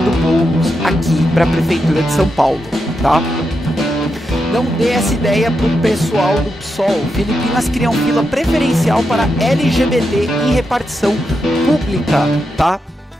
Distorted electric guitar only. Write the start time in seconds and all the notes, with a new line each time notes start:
Already playing: B2 F#3 B3
0.14 E2 E3
0.40 E2
0.53 E2
0.80 G2 G3
0.92 E2
1.06 E2
1.19 E2
1.32 E2
1.44 E2 E3
1.58 E2
1.83 E2
1.95 D3 D4
2.87 muted distorted electric guitar stroke
3.00 muted distorted electric guitar stroke
3.13 E2 E3
3.40 E2
3.66 E2
3.79 D3 D4
4.05 muted distorted electric guitar stroke
4.30 E2 E3
4.57 E2
4.69 E2
4.95 G2 G3
5.09 E2
5.22 E2
5.35 E2
5.48 E2
5.61 E2 E3
5.74 E2
6.00 E2
6.14 D3 D4
7.03 muted distorted electric guitar stroke
7.16 muted distorted electric guitar stroke
7.29 E2 E3
7.55 E2
7.80 E2
7.94 D3 D4
8.21 muted distorted electric guitar stroke
8.47 E2 E3
8.72 E2
8.84 E2
9.10 G2 G3
9.24 E2
9.36 E2
9.51 E2
9.63 E2
9.74 E2 E3
9.89 E2
10.15 E2
10.28 D3 D4
11.18 muted distorted electric guitar stroke
11.30 muted distorted electric guitar stroke
11.43 E2 E3
11.70 E2
11.96 E2
12.08 D3 D4
12.34 muted distorted electric guitar stroke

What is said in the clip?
do Boulos aqui para a prefeitura de São Paulo, tá? Não dê essa ideia pro pessoal do PSOL. Filipinas criam fila preferencial para LGBT em repartição pública, tá?